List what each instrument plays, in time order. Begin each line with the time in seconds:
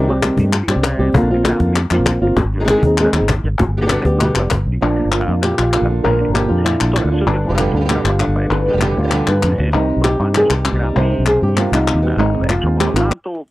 0.00 fingered electric bass C2
0.08 nylon-string guitar G3 C4 G4, cajon slap
0.22 nylon-string guitar D#3 G3 C4 G4, cajon slap, clap
0.37 fingered electric bass G2, cajon bass
0.53 muted nylon-string guitar stroke, clap
0.68 fingered electric bass G2, nylon-string guitar G3 C4 G4, clap
0.76 fingered electric bass C2
0.83 cajon slap, clap
0.99 fingered electric bass C2, nylon-string guitar G3 C4 G4
1.13 fingered electric bass A#1, nylon-string guitar D3 A#3 C4, cajon bass
1.18 nylon-string guitar F4
1.22 fingered electric bass A#1
1.31 nylon-string guitar A#3 C4 F4
1.44 nylon-string guitar D3 A#3 C4 F4, cajon slap, clap
1.60 fingered electric bass F2, cajon bass, cajon slap
1.76 muted nylon-string guitar stroke, clap
1.91 fingered electric bass F2, nylon-string guitar A#3 C4 F4, clap
1.99 fingered electric bass A#1
2.06 cajon bass, cajon slap, clap
2.21 fingered electric bass G1, nylon-string guitar A#3 C4 F4
2.36 fingered electric bass G#1, muted nylon-string guitar stroke, cajon bass, cajon slap
2.44 fingered electric bass G#1
2.52 cajon slap
2.60 nylon-string guitar G#3 C4 D#4 G#4
2.64 nylon-string guitar G#3 C4 D#4 G#4, cajon slap, clap
2.69 nylon-string guitar D#3 G#3 C4 D#4 G#4
2.83 fingered electric bass D#2, nylon-string guitar C4 D#4 G#4, cajon bass
2.98 nylon-string guitar D#3 G#3 C4 D#4 G#4, clap
3.13 fingered electric bass D#2, nylon-string guitar C4 D#4 G#4, clap
3.21 fingered electric bass G#1
3.29 muted nylon-string guitar stroke, cajon bass, cajon slap, clap
3.44 fingered electric bass G#1
3.59 fingered electric bass G1, muted nylon-string guitar stroke, cajon bass, cajon slap
3.67 fingered electric bass G1
3.77 nylon-string guitar D3 G3 B3 G4
3.81 nylon-string guitar D3 G3 B3 G4
3.86 nylon-string guitar D3 G3 B3 G4, cajon slap, clap
3.91 nylon-string guitar B2 D3 G3 B3 G4
4.05 fingered electric bass D2, nylon-string guitar G3 B3 G4, cajon bass, cajon slap
4.21 nylon-string guitar B2 D3 G3 B3 G4, clap
4.35 fingered electric bass F1, nylon-string guitar G3 B3 G4, clap
4.50 fingered electric bass G1, muted nylon-string guitar stroke, cajon bass, cajon slap, clap
4.66 fingered electric bass B1
4.81 fingered electric bass A#1, nylon-string guitar A#2 F3 A#3 D4 F4
4.98 nylon-string guitar A#3
5.05 fingered electric bass G1
5.12 nylon-string guitar F3 A#3 D4 F4, clap
5.26 fingered electric bass F2, nylon-string guitar A#3 D4 F4
5.43 nylon-string guitar A#2 G4, muted nylon-string guitar stroke, clap
5.58 fingered electric bass A#1, nylon-string guitar F4, clap
5.73 nylon-string guitar D3 A#3 D4 F4, clap
5.82 fingered electric bass A#1
5.89 nylon-string guitar A#3 D4 F4
6.04 fingered electric bass A#1, nylon-string guitar A#2 F3 A#3 D4 F4 A#4
6.21 nylon-string guitar D4
6.28 fingered electric bass G1
6.34 nylon-string guitar F3 A#3 D4 F4 G4, clap
6.48 fingered electric bass F2, nylon-string guitar A#3 D4 F4
6.65 nylon-string guitar A#2 E4, muted nylon-string guitar stroke, clap
6.80 fingered electric bass A#1, nylon-string guitar D4, clap
6.96 nylon-string guitar D3 A#3 D4 F4, clap
7.04 fingered electric bass D2
7.12 nylon-string guitar A#3 D4 F4
7.26 fingered electric bass G1, nylon-string guitar G2 D4, muted nylon-string guitar stroke
7.45 nylon-string guitar B3
7.49 fingered electric bass F1, nylon-string guitar D3 G3 B3 G4
7.54 nylon-string guitar D3 G3 B3 G4
7.58 nylon-string guitar B2 D3 G3 B3 F4 G4, clap
7.73 fingered electric bass D2, nylon-string guitar D3 G3 B3 G4
7.80 nylon-string guitar D3 G3 B3 G4
7.85 nylon-string guitar D3 G3 B3 G4
7.89 nylon-string guitar B2 D3 G3 B3 G4, clap
8.04 fingered electric bass G1, nylon-string guitar G3 B3 F4 G4, clap
8.19 nylon-string guitar D3, muted nylon-string guitar stroke, clap
8.27 fingered electric bass G1
8.36 nylon-string guitar B3
8.50 fingered electric bass G1, nylon-string guitar G2 B4, muted nylon-string guitar stroke
8.68 nylon-string guitar D3 G3 B3 G4
8.72 fingered electric bass F1, nylon-string guitar D3 G3 B3 G4
8.77 nylon-string guitar D3 G3 B3 G4
8.81 nylon-string guitar B2 D3 G3 B3 G4, clap
8.96 fingered electric bass D2, nylon-string guitar G3 B3 F4 G4
9.03 nylon-string guitar D3 G3 B3 G4
9.07 nylon-string guitar D3 G3 B3 G4, clap
9.12 nylon-string guitar B2 D3 G3 B3 G4
9.27 fingered electric bass G2, nylon-string guitar G3 B3 G4 B4, clap
9.43 fingered electric bass F2, nylon-string guitar G#2, muted nylon-string guitar stroke, clap
9.58 fingered electric bass D2, nylon-string guitar B2
9.72 fingered electric bass C2, nylon-string guitar C3 D#3 G3 C4 D#4 G4
9.89 nylon-string guitar G3 C4 G4
9.97 fingered electric bass B1
10.04 nylon-string guitar G4, muted nylon-string guitar stroke, clap
10.20 fingered electric bass G2, nylon-string guitar G3 C4 D#4 G4
10.35 nylon-string guitar G2 C3 D#3 G3 C4 G4 G#4, clap
10.50 fingered electric bass C2, nylon-string guitar G3 C4 G4, clap
10.65 nylon-string guitar G3, muted nylon-string guitar stroke, clap
10.73 fingered electric bass C2
10.81 nylon-string guitar G3 C4 D#4 G4
10.96 fingered electric bass C2, nylon-string guitar C3 D#3 G3 C4 G4 C5
11.11 nylon-string guitar G3 C4 G4
11.19 fingered electric bass B1
11.26 nylon-string guitar G#4, muted nylon-string guitar stroke, clap
11.41 fingered electric bass G2, nylon-string guitar G3 C4 G4
11.55 nylon-string guitar C3 D#3 G3 C4 F4 G4, clap
11.71 fingered electric bass C2, nylon-string guitar G3 C4 D#4 G4, clap
11.87 nylon-string guitar C3, muted nylon-string guitar stroke, clap
11.94 fingered electric bass D#2
12.02 nylon-string guitar B2 G3 C4 G4
12.17 fingered electric bass G#1, nylon-string guitar G#2 D#3 G#3 C4 D#4 G#4
12.33 nylon-string guitar C4 D#4 G#4
12.40 fingered electric bass F1
12.48 nylon-string guitar F4, muted nylon-string guitar stroke, clap
12.63 fingered electric bass D#2, nylon-string guitar C4 D#4 G#4
12.79 nylon-string guitar D#3 G#3 C4 D#4 G4 G#4, clap
12.94 fingered electric bass G#1, nylon-string guitar C4 D#4 F4 G#4, clap
13.10 nylon-string guitar B2, muted nylon-string guitar stroke